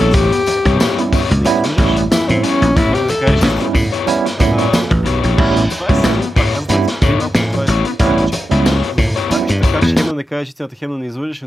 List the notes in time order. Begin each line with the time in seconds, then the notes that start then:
Already playing: G3 B3 C#4 E4
0.00 A#1 B3 E4 G4 A4 C#5
0.14 A1 B3 E4 G4 C#5, kick, closed hi-hat, tambourine, muted conga
0.32 muted overdriven electric guitar stroke, closed hi-hat
0.46 muted overdriven electric guitar stroke, closed hi-hat, tambourine, muted conga
0.65 C2 B3 E4 G4 C#5, kick, closed hi-hat
0.80 B3 C#4 E4 G4 C#5, snare, tambourine, high conga
0.98 G3 B3 C#4 E4, muted overdriven electric guitar stroke, closed hi-hat
1.13 B3 E4 G4 C#5, muted slap bass stroke, kick, open hi-hat, tambourine
1.31 C#2, muted overdriven electric guitar stroke, closed hi-hat
1.45 G3 B3 C#4 E4, muted overdriven electric guitar stroke, closed hi-hat, tambourine, muted conga
1.64 muted overdriven electric guitar stroke, snare, closed hi-hat
1.77 A1 G3 B3 C#4 E4 G4 C#5, kick, snare, closed hi-hat, tambourine, muted conga, low conga
1.97 muted overdriven electric guitar stroke, closed hi-hat
2.11 E4, snare, tambourine, high conga
2.28 A2 G3 B3 C4 C#4 E4, muted overdriven electric guitar stroke, closed hi-hat, high conga
2.43 B3 C#4 E4 G4 C#5, closed hi-hat, tambourine
2.62 A#1, muted overdriven electric guitar stroke, closed hi-hat
2.76 A1 B3 E4 G4 C#5, kick, closed hi-hat, muted conga
2.94 G4, closed hi-hat
3.08 A4, muted overdriven electric guitar stroke, closed hi-hat, tambourine, muted conga
3.26 C#2 B3 E4 G4 E5, kick, closed hi-hat
3.41 A1 B3 E4 G4 C#5, snare, tambourine, high conga
3.59 G3 B3 C#4 E4, closed hi-hat
3.74 A2, muted overdriven electric guitar stroke, kick, open hi-hat, tambourine, low conga
3.92 B3 E4 G4 C#5, closed hi-hat
4.06 G3 B3 C#4 E4, muted overdriven electric guitar stroke, closed hi-hat, tambourine, muted conga
4.26 muted overdriven electric guitar stroke, snare, closed hi-hat
4.39 A2 G3 B3 C#4 E4, kick, snare, closed hi-hat, tambourine, muted conga, low conga
4.58 B3 E4 G4 C#5, closed hi-hat
4.73 F#4 A4, muted overdriven electric guitar stroke, snare, tambourine, high conga
4.90 A1 G4 B4, muted overdriven electric guitar stroke, kick, closed hi-hat, high conga
5.05 B1 B3 E4 G4 C#5, closed hi-hat
5.22 A#1 B3 E4 G4 C#5, closed hi-hat
5.37 A1 G3 B3 C#4 E4 G4 C#5, kick, crash, muted conga
5.56 muted overdriven electric guitar stroke, closed hi-hat
5.70 muted overdriven electric guitar stroke, closed hi-hat, tambourine, muted conga
5.88 C#2 G3 B3 C#4 E4 G4 C#5, kick, closed hi-hat
6.04 A1 B3 E4 G4 C#5, snare, tambourine, high conga
6.22 muted overdriven electric guitar stroke, closed hi-hat
6.36 A2 B3 C#4 E4 G4 C#5, kick, open hi-hat, tambourine
6.55 muted overdriven electric guitar stroke, closed hi-hat
6.69 G2 G3 B3 C#4 E4, muted overdriven electric guitar stroke, closed hi-hat, tambourine, muted conga
6.88 muted overdriven electric guitar stroke, snare, closed hi-hat
7.01 A2 B3 C#4 E4 G4 C#5, kick, closed hi-hat, tambourine, muted conga, low conga
7.20 muted overdriven electric guitar stroke, closed hi-hat
7.35 A2, snare, tambourine, high conga
7.53 muted overdriven electric guitar stroke, closed hi-hat, high conga
7.67 A1 B3 E4 G4 C#5, closed hi-hat, tambourine
7.85 C#4 E4, muted overdriven electric guitar stroke, closed hi-hat
7.99 A1 G3 B3 C#4 E4 G4 C#5, kick, closed hi-hat, muted conga
8.18 closed hi-hat
8.32 muted overdriven electric guitar stroke, closed hi-hat, tambourine, muted conga
8.50 C#2 G3 B3 C#4 E4 G4 E5, closed hi-hat
8.65 C#2 B3 E4 G4 C#5, snare, tambourine, high conga
8.84 closed hi-hat
8.97 A2 C#4 F#4, muted overdriven electric guitar stroke, kick, open hi-hat, tambourine, low conga
9.16 B3 E4 G4 C#5, closed hi-hat
9.29 G3 B3 C#4 E4, muted slap bass stroke, closed hi-hat, tambourine, muted conga
9.49 G2, muted overdriven electric guitar stroke, closed hi-hat
9.62 B3 C#4 E4 G4 C#5, kick, closed hi-hat, tambourine, muted conga
9.81 E2, muted overdriven electric guitar stroke, closed hi-hat
9.97 muted overdriven electric guitar stroke, snare, tambourine, high conga